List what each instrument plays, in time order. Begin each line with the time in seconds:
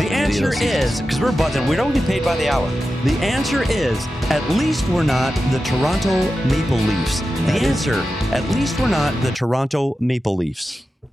Already playing: fingered electric bass A2, tonewheel organ A3 D4 F#4 A4
0.00 distorted electric guitar D3 A3
0.25 fingered electric bass F#2, distorted electric guitar D3 A3, kick, closed hi-hat
0.53 fingered electric bass D2, distorted electric guitar D3 A3 D4, closed hi-hat
0.57 electric slide guitar F#5
0.81 fingered electric bass A1, distorted electric guitar D3 A3, kick, snare, closed hi-hat
1.11 fingered electric bass D2, distorted electric guitar D3 A3, snare
1.26 snare
1.38 fingered electric bass E1, distorted electric guitar E2 B2 E3, tonewheel organ G#3 B3 E4 G#4, electric slide guitar E5, kick, closed hi-hat, shaker
1.55 electric slide guitar C#5
1.67 fingered electric bass E1, distorted electric guitar E2 B2, closed hi-hat, shaker
1.83 electric slide guitar B4
1.95 fingered electric bass E1, distorted electric guitar E2 B2, electric slide guitar B4, kick, snare, closed hi-hat, shaker
2.23 fingered electric bass E1, distorted electric guitar E2 B2 E3, closed hi-hat, shaker
2.27 distorted electric guitar E2
2.41 shaker
2.52 fingered electric bass B1, distorted electric guitar E2 B2, kick, closed hi-hat
2.56 shaker
2.67 snare
2.81 distorted electric guitar E2 B2, closed hi-hat, shaker
2.98 shaker
3.09 fingered electric bass A1, distorted electric guitar E2 B2, kick, snare, closed hi-hat, shaker
3.13 distorted electric guitar E3
3.37 fingered electric bass D2, distorted electric guitar E2 B2 E3, closed hi-hat, shaker
3.54 shaker
3.65 fingered electric bass E1, distorted electric guitar E2 B2 E3, tonewheel organ G#3 B3 E4 G#4, kick, closed hi-hat, shaker
3.94 fingered electric bass E1, distorted electric guitar E2 B2, closed hi-hat, shaker
4.22 fingered electric bass E1, distorted electric guitar E2 B2 E3, kick, snare, closed hi-hat, shaker
4.50 fingered electric bass B1, distorted electric guitar E2 B2 E3, closed hi-hat, shaker
4.67 shaker
4.78 fingered electric bass G#1, distorted electric guitar E2 B2, kick, closed hi-hat, shaker
4.94 snare
5.08 fingered electric bass E1, distorted electric guitar E2 B2 E3, electric slide guitar F#5, closed hi-hat, shaker
5.24 shaker
5.36 fingered electric bass B1, distorted electric guitar E2 B2 E3, kick, snare, closed hi-hat, shaker
5.64 fingered electric bass A1, distorted electric guitar A2 E3 A3, tonewheel organ A3 C#4 E4 A4, closed hi-hat, shaker
5.80 shaker
5.93 fingered electric bass A1, distorted electric guitar A2 E3 A3, electric slide guitar E5, kick, closed hi-hat, shaker
6.08 electric slide guitar C#5
6.21 fingered electric bass A1, distorted electric guitar A2 E3, closed hi-hat, shaker
6.37 electric slide guitar B4
6.50 fingered electric bass A1, distorted electric guitar A2 E3, electric slide guitar A4, kick, snare, closed hi-hat, shaker
6.54 distorted electric guitar A3
6.78 fingered electric bass A1, distorted electric guitar A2 E3 A3, closed hi-hat, shaker
7.06 fingered electric bass E2, distorted electric guitar A2 E3, kick, closed hi-hat, shaker
7.22 snare
7.35 distorted electric guitar A2 E3 A3, closed hi-hat, shaker
7.40 distorted electric guitar A2
7.52 shaker
7.64 fingered electric bass D2, distorted electric guitar A2 E3, kick, snare, closed hi-hat, shaker
7.92 fingered electric bass F#2, distorted electric guitar A2 E3 A3, tonewheel organ A3 C#4 E4, closed hi-hat, shaker
8.07 shaker
8.21 fingered electric bass A1, distorted electric guitar A2 E3, kick, snare, shaker
8.36 snare
8.49 fingered electric bass A1, distorted electric guitar A2 E3, shaker
8.65 snare, shaker
8.77 fingered electric bass A1, distorted electric guitar A2 E3 A3, kick, high tom, shaker
8.82 distorted electric guitar A3
9.07 fingered electric bass E2, distorted electric guitar A2 E3, high tom, shaker
9.21 mid tom, shaker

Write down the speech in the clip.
The in any of answer is because we're buzzing. We don't get paid by the hour. The answer is at least we're not the Toronto Maple Leafs. The That is- answer at least we're not the Toronto Maple Leafs.